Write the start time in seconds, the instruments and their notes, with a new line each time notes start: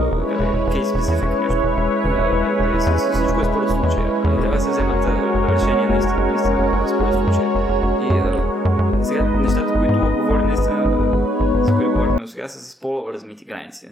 0.11 analog synth bass E1, analog synth pad G#3 C#4 E4 B4 C#5
0.39 analog synth bass E1
0.53 analog synth bass E1
0.67 analog synth bass E1
0.94 analog synth bass E1
1.08 analog synth bass E2
1.22 analog synth bass E1
1.49 analog synth bass E1
1.63 analog synth bass E1
1.77 analog synth bass E1
2.04 analog synth bass E1
2.18 analog synth bass E1
2.32 analog synth bass E1
2.59 analog synth bass E1
2.73 analog synth bass E1
2.87 analog synth bass E2
3.14 analog synth bass E1
3.28 analog synth bass E1
3.42 analog synth bass E1
3.69 analog synth bass E1
3.83 analog synth bass E2
3.97 analog synth bass E1
4.24 analog synth bass E2
4.38 analog synth bass E1
4.52 analog synth bass F#1, analog synth pad F#4 A#4 C#5
4.79 analog synth bass F#1
4.93 analog synth bass F#1
5.07 analog synth bass F#1
5.34 analog synth bass F#1
5.48 analog synth bass F#2
5.62 analog synth bass F#1
5.89 analog synth bass F#1
6.03 analog synth bass F#1
6.17 analog synth bass F#1
6.45 analog synth bass F#1
6.58 analog synth bass F#1
6.72 analog synth bass F#1
7.00 analog synth bass F#1
7.13 analog synth bass F#1
7.27 analog synth bass F#2
7.55 analog synth bass F#1
7.68 analog synth bass F#1
7.82 analog synth bass F#1
8.10 analog synth bass F#2
8.24 analog synth bass F#1
8.37 analog synth bass E1
8.65 analog synth bass F#2
8.79 analog synth bass F#2
8.92 analog synth bass G#1, analog synth pad B3 D#4 B4 D#5
9.20 analog synth bass G#1
9.34 analog synth bass G#1
9.47 analog synth bass G#1
9.75 analog synth bass G#1
9.89 analog synth bass G#2
10.02 analog synth bass G#1
10.30 analog synth bass G#1
10.44 analog synth bass G#1
10.57 analog synth bass G#1
10.85 analog synth bass G#1
10.99 analog synth bass G#1
11.12 analog synth bass G#1, analog synth pad C#5
11.40 analog synth bass G#1
11.54 analog synth bass G#1
11.68 analog synth bass G#2
11.95 analog synth bass G#1
12.09 analog synth bass G#1